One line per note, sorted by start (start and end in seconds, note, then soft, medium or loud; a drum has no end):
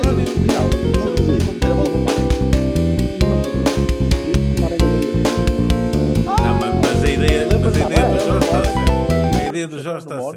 0.02 0.22 F#1 medium
0.02 0.45 A#3 medium
0.02 0.45 C#4 medium
0.02 0.45 F4 medium
0.02 0.45 F#4 medium
0.02 0.45 G#4 medium
0.02 kick loud
0.02 ride medium
0.26 snare soft
0.26 ride medium
0.37 0.46 F1 medium
0.48 0.90 A#3 medium
0.48 0.90 C#4 medium
0.48 0.90 F4 medium
0.48 0.90 F#4 medium
0.48 0.90 G#4 medium
0.48 0.61 D#5 medium
0.48 snare loud
0.48 ride medium
0.59 0.69 F#1 medium
0.59 0.73 C5 medium
0.72 0.84 C#5 medium
0.72 kick medium
0.72 ride medium
0.83 0.92 F1 medium
0.83 0.95 A#4 medium
0.94 1.56 A#3 medium
0.94 1.56 C#4 medium
0.94 1.56 F4 medium
0.94 1.57 F#4 medium
0.94 1.56 G#4 medium
0.94 1.05 C5 loud
0.94 kick loud
0.94 ride medium
1.05 1.18 B4 medium
1.05 muted fretless electric bass stroke soft
1.17 1.35 F#1 medium
1.17 1.28 A#4 medium
1.17 kick medium
1.17 ride medium
1.29 1.36 C#5 medium
1.39 1.48 F1 medium
1.39 snare soft
1.39 ride medium
1.50 muted fretless electric bass stroke soft
1.62 1.80 C2 medium
1.62 2.04 C4 medium
1.62 2.04 D4 medium
1.62 2.04 E4 medium
1.62 2.04 G4 medium
1.62 2.04 B4 loud
1.62 kick loud
1.62 ride medium
1.85 ride medium
1.95 2.04 C2 medium
2.07 2.49 C4 medium
2.07 2.49 D4 medium
2.07 2.49 E4 medium
2.07 2.49 G4 medium
2.07 2.49 B4 medium
2.07 snare medium
2.07 ride medium
2.18 2.27 C2 medium
2.30 muted fretless electric bass stroke soft
2.30 kick medium
2.30 snare soft
2.30 ride medium
2.41 2.68 C2 medium
2.52 3.15 C4 medium
2.52 3.15 D4 medium
2.52 3.15 E4 medium
2.52 3.15 G4 medium
2.52 3.15 D5 medium
2.52 kick medium
2.52 snare soft
2.52 ride medium
2.75 2.93 E2 medium
2.75 ride medium
2.98 3.07 B1 loud
2.98 ride medium
3.10 muted fretless electric bass stroke soft
3.21 3.39 C#2 loud
3.21 3.63 C#4 medium
3.21 3.63 D#4 medium
3.21 3.63 F4 medium
3.21 3.63 G#4 medium
3.21 3.63 C5 medium
3.21 3.43 D#5 medium
3.21 kick loud
3.21 ride medium
3.44 3.67 C#5 medium
3.44 ride medium
3.54 3.64 C2 medium
3.66 4.08 C#4 medium
3.66 4.08 D#4 medium
3.66 4.08 F4 medium
3.66 4.08 G#4 medium
3.66 4.08 C5 medium
3.66 snare loud
3.66 ride medium
3.77 3.86 C#2 medium
3.89 muted fretless electric bass stroke soft
3.89 kick medium
3.89 ride medium
4.00 4.09 C2 medium
4.11 4.74 C#4 medium
4.11 4.74 D#4 medium
4.11 4.74 F4 medium
4.11 4.74 G#4 medium
4.11 4.74 C#5 medium
4.11 kick loud
4.11 snare soft
4.11 ride medium
4.24 muted fretless electric bass stroke soft
4.34 4.52 C#2 medium
4.34 kick medium
4.34 ride medium
4.57 4.66 C2 medium
4.57 ride medium
4.70 muted fretless electric bass stroke soft
4.79 4.97 A#1 medium
4.79 5.21 A#3 medium
4.79 5.21 D4 medium
4.79 5.21 F4 medium
4.79 5.21 A4 medium
4.79 5.21 C5 loud
4.79 kick loud
4.79 ride medium
5.02 ride medium
5.14 5.23 A#1 medium
5.25 5.66 A#3 medium
5.25 5.66 D4 medium
5.25 5.67 F4 medium
5.25 5.66 A4 medium
5.25 5.66 C5 medium
5.25 snare medium
5.25 ride medium
5.37 5.46 A#1 medium
5.47 kick medium
5.47 ride medium
5.59 5.86 A#1 medium
5.70 6.32 A#3 medium
5.70 6.32 D4 medium
5.70 6.32 F4 medium
5.70 6.32 A4 medium
5.70 6.32 C5 medium
5.70 kick loud
5.70 ride medium
5.93 6.11 D2 loud
5.93 ride medium
6.15 6.25 A1 loud
6.15 ride medium
6.38 6.56 F#1 loud
6.38 6.80 A#3 medium
6.38 6.80 F4 medium
6.38 6.80 F#4 medium
6.38 6.80 G#4 medium
6.38 6.80 C#5 loud
6.38 6.60 G#5 loud
6.38 kick loud
6.38 ride medium
6.61 6.84 F#5 medium
6.61 ride medium
6.72 6.81 F1 medium
6.83 7.25 A#3 medium
6.83 7.24 F4 medium
6.83 7.25 F#4 medium
6.83 7.25 G#4 medium
6.83 7.25 A#4 medium
6.83 7.47 F5 medium
6.83 snare loud
6.83 ride medium
6.94 7.03 F#1 loud
7.06 muted fretless electric bass stroke soft
7.06 kick medium
7.06 snare soft
7.06 ride medium
7.17 7.26 F1 medium
7.28 7.91 A#3 medium
7.28 7.91 F4 medium
7.28 7.90 F#4 medium
7.28 7.91 G#4 medium
7.28 7.91 D#5 medium
7.28 kick loud
7.28 ride medium
7.40 muted fretless electric bass stroke soft
7.51 7.69 F#1 medium
7.51 kick medium
7.51 ride medium
7.74 7.83 F1 medium
7.74 snare soft
7.74 ride medium
7.85 muted fretless electric bass stroke soft
7.96 8.14 C2 medium
7.96 8.38 C4 medium
7.96 8.38 E4 medium
7.96 8.38 G4 medium
7.96 8.38 B4 medium
7.96 8.38 D5 loud
7.96 kick loud
7.96 ride medium
8.19 snare soft
8.19 ride medium
8.30 8.39 C2 medium
8.30 8.42 C5 medium
8.41 8.84 C4 medium
8.41 8.84 E4 medium
8.41 8.84 G4 medium
8.41 8.84 B4 medium
8.41 8.53 D5 medium
8.41 snare loud
8.41 ride medium
8.52 8.62 C2 medium
8.52 8.65 D5 medium
8.64 8.76 G5 medium
8.64 muted fretless electric bass stroke soft
8.64 kick medium
8.64 snare soft
8.64 ride medium
8.75 9.02 C2 medium
8.75 8.87 B5 loud
8.86 9.49 C4 medium
8.86 9.49 E4 medium
8.86 9.49 G4 medium
8.86 9.49 B4 medium
8.86 9.10 E5 medium
8.86 8.99 A5 medium
8.86 kick loud
8.86 ride medium
9.00 9.11 C5 medium
9.09 9.27 E2 loud
9.09 9.21 E5 medium
9.09 ride medium
9.24 9.34 G5 loud
9.32 9.41 B1 loud
9.32 9.45 F#5 loud
9.32 snare soft
9.32 ride medium
9.43 9.50 G5 medium
9.43 muted fretless electric bass stroke soft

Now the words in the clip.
Evanilson. Felipe, Não, podia não ser o podia, Felipe a não meter a bola para podia. o Marega. Não podia. Não podia porque o Marega não ia finalizar assim. Eh, Ah, mas, mas a ideia, mas a do ideia do chapéu Jorge está certa. A ideia do chapéu Jorge está Mónaco?